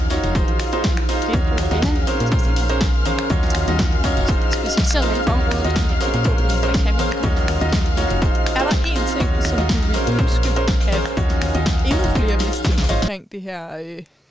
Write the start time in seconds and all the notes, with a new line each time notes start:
Already playing: D#2 D#4 F#4 C#5 F5 F6
0.10 D#4 F4 F#4 C#5, snare, closed hi-hat, open hi-hat, tambourine
0.24 F1, closed hi-hat, tambourine
0.35 D#4 F4 G#4 C5, kick, closed hi-hat, tambourine
0.48 G#4, closed hi-hat
0.59 finger snap, closed hi-hat, open hi-hat, tambourine
0.72 D#4 F4 G#4 C5, closed hi-hat, tambourine
0.84 kick, snare, closed hi-hat, tambourine
0.97 finger snap, snare, closed hi-hat
1.09 D#4 F4 G#4 C5, closed hi-hat, open hi-hat, tambourine
1.22 closed hi-hat, tambourine
1.33 D#2 D#4 F4 F#4 C#5, kick, closed hi-hat, tambourine, high conga
1.46 snare
1.57 D#2, finger snap, closed hi-hat, open hi-hat, tambourine
1.71 D#2 D#4 F4 F#4 D#5, snare, closed hi-hat, tambourine
1.82 kick, snare, closed hi-hat, tambourine, high conga
1.96 snare, closed hi-hat
2.07 C#4 G#4 A#4 C5, closed hi-hat, open hi-hat, tambourine
2.20 A#2 A#4, closed hi-hat, tambourine
2.31 C#4 G#4 A#4 C5, kick, closed hi-hat, tambourine
2.45 A#1, closed hi-hat
2.49 G#5 C6
2.56 closed hi-hat, open hi-hat, tambourine
2.69 C#4 G#4 A#4 C5, closed hi-hat, tambourine
2.81 kick, snare, closed hi-hat, tambourine
3.05 C#4 G#4 A#4 C5, closed hi-hat, open hi-hat, tambourine, high conga
3.18 finger snap, closed hi-hat, tambourine
3.30 D#2 D#4 F4 F#4 C#5, kick, closed hi-hat, tambourine, high conga
3.43 F#4, snare, closed hi-hat
3.55 D#2, finger snap, closed hi-hat, open hi-hat, tambourine
3.65 D#2 D#4 F4 F#4 D#5 F5, closed hi-hat, tambourine, high conga
3.75 D#5, snare, tambourine
3.79 kick, snare, closed hi-hat, high conga
3.92 closed hi-hat
4.04 D#4 F4 F#4 C#5, kick, snare, closed hi-hat, open hi-hat, tambourine
4.17 F1, closed hi-hat, tambourine
4.28 C4 D#4 F4 G#4 C5, kick, closed hi-hat
4.33 G#4
4.42 closed hi-hat
4.53 finger snap, closed hi-hat, open hi-hat, tambourine
4.66 closed hi-hat, tambourine
4.77 kick, snare, closed hi-hat
4.91 finger snap, snare, closed hi-hat
5.02 D#4 F4 G#4 C5, closed hi-hat, open hi-hat, tambourine
5.15 closed hi-hat, tambourine
5.27 D#2 C#4 D#4 F4 F#4 C#5, kick, closed hi-hat, tambourine, high conga
5.39 F#4, snare
5.51 D#2, finger snap, closed hi-hat, open hi-hat, tambourine
5.64 D#2 D#4 F4 F#4 D#5, snare, closed hi-hat, tambourine
5.76 kick, snare, closed hi-hat, tambourine, high conga
5.89 snare, closed hi-hat
6.00 C#4 G#4 A#4 C5, closed hi-hat, open hi-hat, tambourine
6.14 A#2 A#4, closed hi-hat, tambourine
6.24 C#4 G#4 A#4 C5 C6, kick, closed hi-hat, tambourine
6.38 A#1, closed hi-hat
6.49 closed hi-hat, open hi-hat, tambourine
6.56 G#5
6.63 C#4 G#4 A#4 C5, closed hi-hat, tambourine
6.74 kick, snare, closed hi-hat, tambourine
6.99 C#4 G#4 A#4 C5, closed hi-hat, open hi-hat, tambourine, high conga
7.12 finger snap, closed hi-hat, tambourine
7.23 D#2 D#4 F4 F#4 C#5, kick, closed hi-hat, tambourine, high conga
7.36 snare, closed hi-hat
7.46 D#2 F#4, finger snap, closed hi-hat, open hi-hat, tambourine
7.50 D#5 F5
7.61 D#2 D#4 F4 F#4 D#5, closed hi-hat, tambourine
7.72 kick, snare, closed hi-hat, tambourine, high conga
7.86 closed hi-hat
7.97 D#4 F4 F#4 C#5, snare, closed hi-hat, open hi-hat, tambourine
8.10 F1, closed hi-hat, tambourine
8.21 C4 D#4 F4 G#4 C5, kick, closed hi-hat, tambourine
8.31 G#4, closed hi-hat
8.46 finger snap, closed hi-hat, open hi-hat, tambourine
8.60 D#4 F4 G#4 C5, closed hi-hat, tambourine
8.71 kick, snare, closed hi-hat, tambourine
8.84 finger snap, snare, closed hi-hat
8.96 D#4 F4 G#4 C5, closed hi-hat, open hi-hat, tambourine
9.09 closed hi-hat, tambourine
9.20 D#2 C#4 D#4 F4 F#4 C#5, kick, closed hi-hat, tambourine, high conga
9.34 F#4, snare
9.45 D#2, finger snap, closed hi-hat, open hi-hat, tambourine
9.58 D#2 D#4 F4 F#4 D#5, snare, closed hi-hat, tambourine
9.69 kick, snare, closed hi-hat, tambourine, high conga
9.83 snare, closed hi-hat
9.94 C#4 G#4 A#4 C5, snare, closed hi-hat, open hi-hat, tambourine
10.02 A#4
10.07 A#2, closed hi-hat, tambourine
10.19 C#4 G#4 A#4 C5, kick, closed hi-hat, tambourine
10.25 C5
10.32 A#1, closed hi-hat
10.43 snare, closed hi-hat, open hi-hat, tambourine
10.50 G#5
10.56 C#4 G#4 A#4 C5, closed hi-hat, tambourine
10.68 kick, snare, closed hi-hat, tambourine
10.80 snare, closed hi-hat
10.92 C#4 G#4 A#4 C5, open hi-hat, tambourine, high conga
11.05 finger snap, snare, closed hi-hat, tambourine
11.17 D#2 D#4 F4 F#4 C#5, kick, closed hi-hat, tambourine, high conga
11.29 snare, closed hi-hat
11.41 D#2 F#4, finger snap, closed hi-hat, open hi-hat, tambourine
11.55 D#2 D#4 F4 F#4 D#5, closed hi-hat, tambourine, high conga
11.61 C#5 F5
11.66 kick, snare, closed hi-hat, tambourine, high conga
11.79 closed hi-hat
11.91 D#4 F4 F#4 C#5, kick, snare, closed hi-hat, open hi-hat, tambourine
12.04 F1, closed hi-hat, tambourine
12.15 D#4 F4 G#4 C5, kick, closed hi-hat, tambourine
12.27 G#4, closed hi-hat
12.39 snare, closed hi-hat, open hi-hat, tambourine
12.53 closed hi-hat, tambourine
12.65 kick, snare, closed hi-hat, tambourine
12.71 snare, closed hi-hat
12.78 C#2 C#5, snare, closed hi-hat
12.83 snare, closed hi-hat
12.89 G#1 F4 C5 C#5 D#5, open hi-hat, tambourine
13.02 G#1, snare, closed hi-hat, tambourine